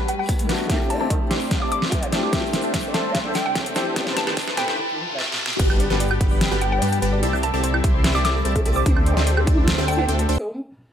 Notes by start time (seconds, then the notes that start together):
Already playing: F#3 G3 A3 B3 D4 F#4 B4, riser
0.00 G3 G4 B4 F#5 A5
0.08 G5, closed hi-hat
0.19 G5
0.29 G3 G4 B4 F#5 A5, kick, closed hi-hat
0.39 closed hi-hat
0.48 G3 A3 B3 D4 F#4 G4 B4 F#5 A5, snare, closed hi-hat
0.67 A3 C4 D4 E4 G4 C5 D5 E5 A5, kick, snare, closed hi-hat
0.72 G4
0.90 A5, closed hi-hat
1.00 C4 G4 D5 E5 A5
1.10 kick, closed hi-hat
1.30 C4 G4 D5 E5 C6, snare, closed hi-hat
1.51 kick, snare, closed hi-hat
1.62 C4 G4 D5 E5 A5 D6
1.72 D6, closed hi-hat
1.82 snare
1.92 C4 G4 D5 E5 A5, kick, closed hi-hat
2.03 closed hi-hat
2.11 A3 C4 D4 E4 G4 D5 E5 A5, snare, closed hi-hat
2.23 D6
2.31 G3 A3 C4 D4 E4 G4 A4 C5 E5 G5, kick, snare, closed hi-hat
2.53 snare, closed hi-hat
2.64 D4 A4 C5 E5 G5
2.74 kick, snare, closed hi-hat
2.94 D4 A4 C5 E5 A5, snare, closed hi-hat
3.15 kick, snare, closed hi-hat
3.25 D4 A4 C5 E5 G5
3.35 G5, snare, closed hi-hat
3.46 G5
3.55 D4 A4 C5 E5 G5, kick, snare, closed hi-hat
3.66 closed hi-hat
3.75 A3 C4 D4 E4 G4 A4 C5 E5 G5, snare, closed hi-hat
3.94 G3 A3 B3 C4 E4 G4 A4 B4 C5 A5, kick, snare, closed hi-hat
4.07 snare
4.17 A5, snare, closed hi-hat
4.27 A3 G4 B4 C5 A5, snare
4.37 kick, snare, closed hi-hat
4.48 snare
4.57 A3 G4 B4 C5 G5 B5, snare, closed hi-hat
4.68 snare
5.19 snare
5.32 snare
5.46 snare
5.59 G1 G3 B3 F#4 G4 B4 F#5 A5, kick, closed hi-hat, crash
5.70 G5, high woodblock
5.80 D5, closed hi-hat
5.90 G1 G3 G4 B4 F#5 A5, snare
6.00 D5, closed hi-hat
6.11 F#4, high woodblock
6.21 G1 G3 F#4 G4 B4 F#5 B5, kick, closed hi-hat
6.31 D5
6.41 G5, snare, closed hi-hat
6.51 G1 G3 F#4 G4 B4 F#5 A5
6.61 B4 G5, closed hi-hat
6.72 B4 G5
6.82 G2 G3 G4 B4 D5 F#5 A5, closed hi-hat
6.92 G5, closed hi-hat
7.02 G1 G3 G4 B4 F#5 A5, closed hi-hat
7.13 D5
7.22 C2 D3 A3 C4 E4 G4 D5 E5 A5, closed hi-hat
7.33 E5, high woodblock
7.43 C5 A5, closed hi-hat
7.53 C2 C4 G4 A4 D5 E5 A5
7.63 C5, closed hi-hat
7.74 E4, high woodblock
7.84 C2 C4 E4 G4 D5 E5 C6, kick, closed hi-hat
7.94 C5
8.04 E5, snare, closed hi-hat
8.15 C2 C4 E4 G4 D5 E5 A5 D6
8.24 A4 D6, snare, closed hi-hat
8.35 A4
8.45 C2 C4 G4 C5 D5 E5 A5, closed hi-hat
8.55 E5, kick, closed hi-hat
8.65 C2 C4 G4 A4 D5 E5 A5, closed hi-hat
8.76 C5 D6
8.86 D2 G3 C4 D4 G4 A4 C5 E5 G5, kick, closed hi-hat
8.96 A5, high woodblock
9.06 D5, closed hi-hat
9.17 D2 D4 A4 C5 E5 G5, snare
9.27 D5, closed hi-hat
9.37 G4, high woodblock
9.47 D2 D4 G4 A4 C5 E5 A5, kick, closed hi-hat
9.57 D5
9.67 A5, snare, closed hi-hat
9.78 D2 D4 G4 A4 C5 E5 G5
9.88 C5 G5, closed hi-hat
9.98 C5 G5
10.08 D2 D4 A4 C5 D5 E5 G5, closed hi-hat
10.19 A5, closed hi-hat
10.29 D2 D4 A4 C5 E5 G5, closed hi-hat